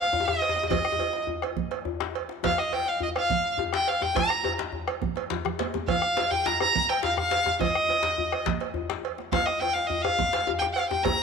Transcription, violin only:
Already playing: F5
0.25 D#5
0.69 D#5
2.45 F5
2.59 D#5
2.73 G5
2.88 F5
3.03 D#5
3.17 F5
3.75 G5
3.88 F5
4.02 G5
4.16 A#5
5.88 F5
6.31 G5
6.46 A#5
6.61 A#5
6.89 G5
7.04 F5
7.19 F5
7.61 D#5
9.33 F5
9.46 D#5
9.60 G5
9.74 F5
9.87 D#5
10.02 F5
10.59 G5
10.73 F5
10.89 G5
11.04 A#5

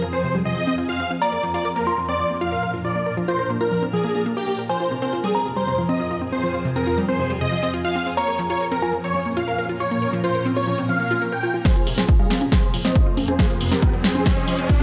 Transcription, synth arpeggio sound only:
0.02 F3
0.13 C4
0.24 C3
0.35 G3
0.45 C3
0.56 F3
0.67 C4
0.78 F4
0.89 F4
1.00 C4
1.11 C4
1.22 A#3
1.32 A#4
1.43 F3
1.54 F4
1.65 A#4
1.76 A#3
1.87 F4
1.98 F3
2.08 C4
2.19 F3
2.30 A#3
2.41 F4
2.52 A#4
2.63 A#4
2.74 F4
2.85 F4
2.95 A#3
3.06 A#4
3.17 F3
3.28 F4
3.39 A#4
3.50 A#3
3.61 F4
3.72 F3
3.82 C4
3.93 F3
4.04 A#3
4.15 A#3
4.26 A#3
4.37 A#3
4.48 A#3
4.59 A#4
4.69 F3
4.80 F4
4.91 C3
5.02 C4
5.13 F4
5.24 G3
5.35 C4
5.46 C3
5.56 G3
5.67 C3
5.78 F3
5.89 C4
6.00 F4
6.11 F4
6.22 C4
6.32 C4
6.43 F3
6.54 F4
6.65 C3
6.76 C4
6.87 F4
6.98 G3
7.09 C4
7.19 C3
7.30 G3
7.41 C3
7.52 F3
7.63 C4
7.74 F4
7.85 F4
7.95 C4
8.06 C4
8.17 A#3
8.28 A#4
8.39 F3
8.50 F4
8.61 A#4
8.72 C4
8.82 F4
8.93 F3
9.04 C4
9.15 F3
9.26 A#3
9.37 F4
9.48 A#4
9.59 A#4
9.69 F4
9.80 F4
9.91 A#3
10.02 A#4
10.13 F3
10.24 F4
10.35 A#4
10.46 C4
10.56 F4
10.67 F3
10.78 C4
10.89 F3
11.00 A#3
11.11 F4
11.22 A#4
11.32 A#4
11.43 F4
11.54 F4
11.65 F3
11.76 F4
11.87 C3
11.98 C4
12.09 F4
12.19 G3
12.30 C4
12.41 C3
12.52 G3
12.63 C3
12.74 F3
12.85 C4
12.95 F4
13.06 F4
13.17 C4
13.28 C4
13.39 F3
13.50 F4
13.61 C3
13.72 C4
13.82 F4
13.93 G3
14.04 C4
14.15 C3
14.26 G3
14.37 C3
14.48 F3
14.59 C4
14.69 F4

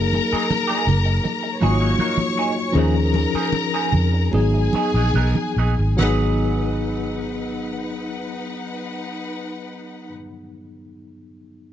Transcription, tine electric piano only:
Already playing: F#3 A#3 D#4 G#4
1.60 F#3 A#3 D#4 F4
1.68 F#4
2.72 F3 C#4 D#4 G#4
4.31 F#3 B3 D#4 G#4
5.97 F#3 B3 D#4
6.03 G#4

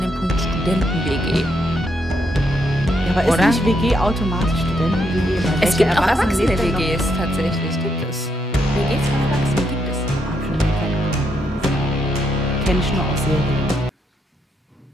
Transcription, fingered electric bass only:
Already playing: E1
0.30 E1
0.81 F#1
1.31 E1
1.83 E1
2.36 C#1
2.88 F#1
3.38 E1
3.90 B1
4.41 E1
4.93 F#1
5.45 E1
5.97 E1
6.47 C#1
6.99 F#1
8.54 C#1
9.58 B1
10.10 C#1
10.60 G#1
11.11 C#1
11.63 C#1
12.66 C#1
13.68 B1

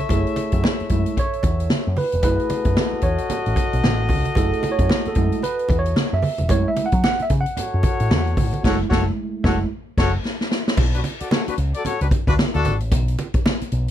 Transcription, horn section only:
Already playing: A4 C#5 E5
2.23 F#4 A4 D#5
7.58 F#4 A4 C#5
8.64 F#4 A4 C#5
8.90 F#4 A4 C#5
9.44 F#4 A4 C#5
9.98 F#4 A4 C#5
10.94 D4 F#4 B4
11.21 F#4 A4 D5
11.31 F#4 A4 C#5
11.48 D4 F#4 B4
11.75 F#4 A4 D5
11.86 F#4 A4 C#5
12.02 D4 F#4 B4
12.28 D4 F#4 B4
12.55 D4 F#4 A4

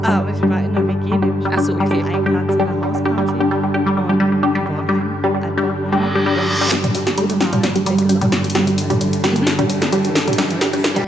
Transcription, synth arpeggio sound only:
0.08 G3
0.20 G3
0.43 G3
0.54 G3
0.77 G3
0.89 G3
1.12 G3
1.22 G3
1.45 G3
1.57 G3
1.80 G3
1.91 G3
2.14 G3
2.26 G3
2.49 G3
2.60 G3
2.83 G3
2.95 G3
3.18 G3
3.28 G3
3.51 G3
3.63 G3
3.86 G3
3.97 G3
4.20 G3
4.32 G3
4.55 G3
4.66 G3
4.89 G3
5.01 G3
5.24 G3
5.34 G3
5.57 G3
5.70 G3
5.92 G3
6.03 G3
6.26 G3
6.38 G3
6.61 G3
6.84 G3
6.95 G3
7.18 G3
7.30 G3
7.53 G3
7.64 G3
7.86 G3
7.99 G3
8.21 G3
8.32 G3
8.55 G3
8.67 G3
8.90 G3
9.01 G3
9.24 G3
9.36 G3
9.59 G3
9.70 G3
9.92 G3
10.05 G3
10.27 G3
10.38 G3
10.61 G3
10.73 G3
10.96 G3

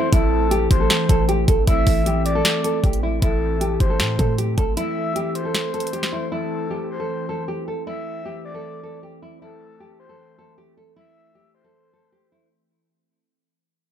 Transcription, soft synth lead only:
0.13 A4
0.71 C5
1.68 E5
2.26 D5
3.22 A4
3.80 C5
4.77 E5
5.35 C5
6.32 A4
6.90 C5
7.87 E5
8.45 D5
9.41 A4
10.00 C5
10.97 E5
11.55 C5

